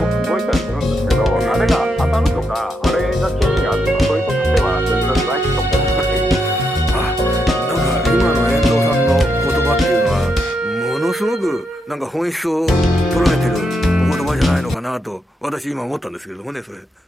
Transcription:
Already playing: fingered electric bass A#1, tine electric piano A#3 G#4 C5 C#5
0.00 alto saxophone G#3
0.11 closed hi-hat
0.24 alto saxophone G#3, closed hi-hat
0.39 closed hi-hat
0.53 kick, snare, muted conga, high conga
0.69 fingered electric bass A#1, muted conga
0.81 fingered electric bass F#1, tine electric piano A#3 G#4 C5 C#5, open hi-hat, low conga
0.97 fingered electric bass G1, closed hi-hat
1.09 fingered electric bass G#1, tine electric piano G#3 F#4 A#4 C5 F5, alto saxophone A#3, kick, closed hi-hat, muted conga, low conga
1.26 kick
1.41 closed hi-hat
1.54 fingered electric bass A#1, closed hi-hat, high conga
1.69 kick, snare, muted conga
1.85 muted conga
1.98 fingered electric bass D#2, closed hi-hat, high conga, low conga
2.14 closed hi-hat
2.26 fingered electric bass G#1, kick, closed hi-hat, muted conga, high conga
2.42 closed hi-hat
2.55 closed hi-hat
2.70 closed hi-hat
2.83 tine electric piano G#3 F#4 A#4 C5 D#5, kick, snare, muted conga, high conga
2.99 fingered electric bass G#1, closed hi-hat
3.12 fingered electric bass F#1, open hi-hat, low conga
3.29 fingered electric bass G1, closed hi-hat
3.40 fingered electric bass G#1, tine electric piano G#3 F#4 A#4 C#5, string section F#4 F#5, kick, closed hi-hat, muted conga, low conga
3.45 alto saxophone A#4
3.57 kick, closed hi-hat, muted conga
3.71 fingered electric bass G#1, closed hi-hat
3.86 alto saxophone C#5, closed hi-hat, high conga
4.00 fingered electric bass G#2, kick, snare
4.16 muted conga
4.29 alto saxophone C5, closed hi-hat, high conga, low conga
4.44 fingered electric bass D#2, closed hi-hat
4.57 fingered electric bass G#1, alto saxophone A#4, kick, closed hi-hat, high conga
4.86 fingered electric bass A#1, closed hi-hat
5.01 alto saxophone G#4, closed hi-hat
5.15 kick, snare, muted conga, high conga
5.30 closed hi-hat, muted conga
5.43 fingered electric bass G1, alto saxophone G#4, open hi-hat, low conga
5.59 closed hi-hat
5.72 fingered electric bass G#1, tine electric piano G#3 F#4 A#4 C#5, alto saxophone C#5, kick, closed hi-hat, muted conga, low conga
5.88 kick, closed hi-hat
6.02 fingered electric bass G#1, closed hi-hat
6.16 closed hi-hat, high conga
6.31 fingered electric bass G#2, kick, snare, muted conga
6.46 closed hi-hat, muted conga
6.60 closed hi-hat, high conga, low conga
6.75 fingered electric bass D#2, snare, closed hi-hat
6.87 fingered electric bass G#1, kick, closed hi-hat, high conga
7.05 muted conga
7.18 fingered electric bass A#1, tine electric piano G#3 F#4 A#4 C5 C#5, closed hi-hat
7.26 tine electric piano C#5
7.33 closed hi-hat
7.47 tine electric piano D#5, kick, snare, muted conga, high conga
7.62 closed hi-hat, muted conga
7.75 fingered electric bass A1, tine electric piano F5, open hi-hat, low conga
7.91 closed hi-hat
8.04 fingered electric bass A#1, tine electric piano A#3 F4 G#4 C#5, string section F4 F5, alto saxophone A#4, kick, closed hi-hat, muted conga, low conga
8.20 kick, closed hi-hat
8.34 fingered electric bass A#1, closed hi-hat
8.49 alto saxophone C#5, closed hi-hat, high conga
8.63 fingered electric bass A#2, kick, snare
8.92 alto saxophone C5, closed hi-hat, high conga, low conga
9.07 fingered electric bass F2, snare, closed hi-hat
9.20 fingered electric bass A#1, string section F4 F5, alto saxophone A#4, kick, closed hi-hat, high conga
9.37 muted conga
9.50 fingered electric bass C#2, closed hi-hat
9.65 closed hi-hat
9.79 alto saxophone C5, kick, snare, muted conga, high conga
9.94 closed hi-hat, muted conga
10.07 fingered electric bass F1, open hi-hat, low conga
10.11 alto saxophone A#4
10.23 closed hi-hat
10.36 kick, crash
12.67 fingered electric bass F1, tine electric piano F3 D#4 F#4 A4, alto saxophone F3, kick, crash, muted conga, low conga
12.84 kick, muted conga
12.98 closed hi-hat
13.11 fingered electric bass A1, closed hi-hat, high conga
13.26 fingered electric bass C2, kick, snare
13.41 closed hi-hat, muted conga
13.55 alto saxophone A3, closed hi-hat, high conga
13.71 snare, closed hi-hat
13.83 fingered electric bass F2, kick, closed hi-hat, high conga
13.99 muted conga
14.12 closed hi-hat
14.27 fingered electric bass C2, closed hi-hat
14.42 fingered electric bass F2, kick, snare, muted conga, high conga
14.57 closed hi-hat, muted conga
14.70 fingered electric bass D#2, alto saxophone A#3, open hi-hat, low conga

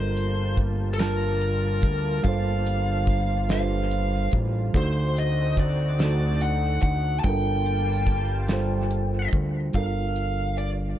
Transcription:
Already playing: analog synth bass G1, reed electric piano G3 D4 F4 A4 A#4, analog synth pad G3 A#3 F4 A5, lead electric guitar C5
0.17 closed hi-hat
0.57 kick, closed hi-hat
0.94 lead electric guitar A4
0.98 reed electric piano G3 D4 F4 A5, lead electric guitar A#4, snare, closed hi-hat
1.03 reed electric piano A#4
1.41 closed hi-hat
1.82 analog synth bass D2, kick, closed hi-hat
2.23 analog synth bass G1, reed electric piano G3 D4 F4 A4, lead electric guitar F5, kick, closed hi-hat
2.28 reed electric piano C5
2.67 closed hi-hat
3.07 kick, closed hi-hat
3.49 reed electric piano G3 D4 F4 A4, lead electric guitar F5, snare, closed hi-hat
3.53 reed electric piano B4
3.60 reed electric piano C5
3.91 closed hi-hat
4.31 analog synth bass A1, kick, closed hi-hat
4.72 analog synth bass D2, reed electric piano D3 A3 D#4 F#4, analog synth pad D3 C4 D#4 F#4, kick, closed hi-hat
4.77 reed electric piano C5, lead electric guitar C5
5.17 lead electric guitar D#5, closed hi-hat
5.57 lead electric guitar D5, kick, closed hi-hat
5.99 reed electric piano D3 A3 D#4 F#4, snare, closed hi-hat
6.04 reed electric piano A4
6.41 lead electric guitar F#5, closed hi-hat
6.81 analog synth bass D2, lead electric guitar F#5, kick, closed hi-hat
7.20 reed electric piano G3, lead electric guitar A5, closed hi-hat
7.24 analog synth bass G1, analog synth pad G3 A#3 F4 A5, reed electric piano D4 F4 A4 A#4, lead electric guitar G5, kick
7.66 closed hi-hat
8.06 kick, closed hi-hat
8.48 reed electric piano G3 D4 F4 A4, snare, closed hi-hat
8.53 reed electric piano C5
8.91 closed hi-hat
9.31 analog synth bass D2, kick, closed hi-hat
9.73 analog synth bass G1, reed electric piano G3 D4 F4, lead electric guitar F5, kick, closed hi-hat
9.77 reed electric piano A4 A#4
10.16 closed hi-hat
10.57 lead electric guitar D5, closed hi-hat

